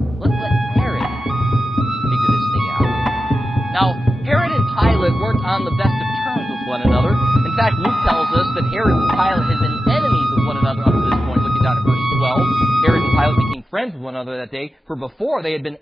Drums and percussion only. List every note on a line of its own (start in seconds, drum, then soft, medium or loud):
0.00 taiko medium
0.00 taiko high soft
0.25 taiko low-mid medium
0.25 taiko mid medium
0.25 taiko high medium
0.37 taiko high soft
0.51 taiko low-mid medium
0.51 taiko mid medium
0.63 taiko high soft
0.76 taiko medium
0.76 taiko low-mid medium
0.76 taiko mid medium
0.76 taiko high medium
0.88 taiko high soft
1.01 taiko rim medium
1.01 taiko soft
1.01 taiko high soft
1.05 taiko rim medium
1.26 taiko low-mid medium
1.26 taiko mid medium
1.26 taiko high medium
1.40 taiko low-mid medium
1.40 taiko mid medium
1.40 taiko high soft
1.52 taiko low-mid medium
1.52 taiko mid medium
1.52 taiko high soft
1.65 taiko high soft
1.78 taiko low-mid medium
1.78 taiko mid medium
1.78 taiko high medium
1.90 taiko high soft
2.03 taiko low-mid medium
2.03 taiko mid medium
2.03 taiko high soft
2.16 taiko high soft
2.29 taiko low-mid medium
2.29 taiko mid medium
2.29 taiko high medium
2.42 taiko high soft
2.55 taiko low-mid medium
2.55 taiko mid medium
2.55 taiko high soft
2.68 taiko high soft
2.80 taiko medium
2.80 taiko low-mid medium
2.80 taiko mid medium
2.80 taiko high medium
2.94 taiko high soft
3.05 taiko rim medium
3.05 taiko medium
3.05 taiko high soft
3.19 taiko high soft
3.31 taiko low-mid medium
3.31 taiko mid medium
3.31 taiko high medium
3.44 taiko low-mid medium
3.44 taiko mid medium
3.44 taiko high soft
3.56 taiko low-mid medium
3.56 taiko mid medium
3.56 taiko high soft
3.69 taiko high soft
3.81 taiko low-mid medium
3.81 taiko mid medium
3.81 taiko high medium
3.94 taiko high soft
4.07 taiko low-mid medium
4.07 taiko mid medium
4.07 taiko high soft
4.20 taiko high soft
4.32 taiko low-mid medium
4.32 taiko mid medium
4.32 taiko high medium
4.46 taiko high soft
4.57 taiko low-mid medium
4.57 taiko mid medium
4.57 taiko high soft
4.72 taiko high soft
4.82 taiko loud
4.82 taiko low-mid medium
4.82 taiko mid medium
4.82 taiko high medium
4.97 taiko high soft
5.08 taiko medium
5.08 taiko low-mid medium
5.08 taiko mid medium
5.08 taiko high soft
5.22 taiko low-mid medium
5.22 taiko mid medium
5.22 taiko high soft
5.34 taiko low-mid medium
5.34 taiko mid medium
5.34 taiko high medium
5.47 taiko high soft
5.59 taiko high soft
5.72 taiko low-mid medium
5.72 taiko mid medium
5.72 taiko high soft
5.84 taiko low-mid medium
5.84 taiko mid loud
5.84 taiko high medium
5.97 taiko high soft
6.10 taiko high soft
6.23 taiko high soft
6.36 taiko high medium
6.49 taiko high soft
6.61 taiko high soft
6.73 taiko high soft
6.84 taiko loud
6.84 taiko low-mid medium
6.84 taiko mid medium
6.84 taiko high medium
6.96 taiko low-mid medium
6.96 taiko mid medium
6.96 taiko high soft
7.09 taiko low-mid medium
7.09 taiko mid medium
7.09 taiko high soft
7.22 taiko low-mid medium
7.22 taiko mid medium
7.22 taiko high soft
7.34 taiko low-mid medium
7.34 taiko mid medium
7.34 taiko high medium
7.49 taiko high soft
7.59 taiko low-mid medium
7.59 taiko mid medium
7.59 taiko high soft
7.71 taiko low-mid medium
7.71 taiko mid medium
7.71 taiko high soft
7.84 taiko rim medium
7.84 taiko high medium
7.99 taiko high soft
8.10 taiko rim medium
8.10 taiko high soft
8.24 taiko high soft
8.34 taiko low-mid medium
8.34 taiko mid medium
8.34 taiko high medium
8.49 taiko high soft
8.59 taiko low-mid medium
8.59 taiko mid medium
8.59 taiko high soft
8.75 taiko high soft
8.85 taiko loud
8.85 taiko low-mid medium
8.85 taiko mid loud
8.85 taiko high medium
9.00 taiko high soft
9.09 taiko rim medium
9.09 taiko medium
9.09 taiko high soft
9.13 taiko rim medium
9.25 taiko high soft
9.35 taiko low-mid medium
9.35 taiko mid medium
9.35 taiko high medium
9.49 taiko low-mid medium
9.49 taiko mid medium
9.49 taiko high soft
9.61 taiko low-mid medium
9.61 taiko mid medium
9.61 taiko high medium
9.75 taiko high soft
9.87 taiko low-mid medium
9.87 taiko mid loud
9.87 taiko high medium
10.00 taiko high soft
10.12 taiko low-mid medium
10.12 taiko mid loud
10.12 taiko high soft
10.25 taiko high soft
10.36 taiko low-mid medium
10.36 taiko mid medium
10.36 taiko high medium
10.49 taiko high soft
10.62 taiko low-mid medium
10.62 taiko mid medium
10.62 taiko high soft
10.76 taiko high soft
10.86 taiko loud
10.86 taiko low-mid medium
10.86 taiko mid medium
10.86 taiko high medium
11.00 taiko high soft
11.12 taiko rim medium
11.12 taiko medium
11.12 taiko high medium
11.24 taiko high soft
11.36 taiko low-mid medium
11.36 taiko mid medium
11.36 taiko high medium
11.49 taiko low-mid medium
11.49 taiko mid medium
11.49 taiko high soft
11.61 taiko low-mid loud
11.61 taiko mid loud
11.61 taiko high medium
11.74 taiko high soft
11.85 taiko low-mid medium
11.85 taiko mid loud
11.85 taiko high medium
12.00 taiko high soft
12.11 taiko low-mid medium
12.11 taiko mid loud
12.11 taiko high medium
12.25 taiko high soft
12.36 taiko low-mid medium
12.36 taiko mid medium
12.36 taiko high medium
12.51 taiko high medium
12.61 taiko low-mid medium
12.61 taiko mid medium
12.61 taiko high medium
12.75 taiko high soft
12.87 taiko loud
12.87 taiko low-mid medium
12.87 taiko mid medium
12.87 taiko high medium
13.01 taiko high soft
13.12 taiko medium
13.12 taiko low-mid medium
13.12 taiko mid medium
13.12 taiko high medium
13.25 taiko low-mid medium
13.25 taiko mid medium
13.25 taiko high soft
13.37 taiko low-mid medium
13.37 taiko mid loud
13.37 taiko high medium
13.50 taiko high soft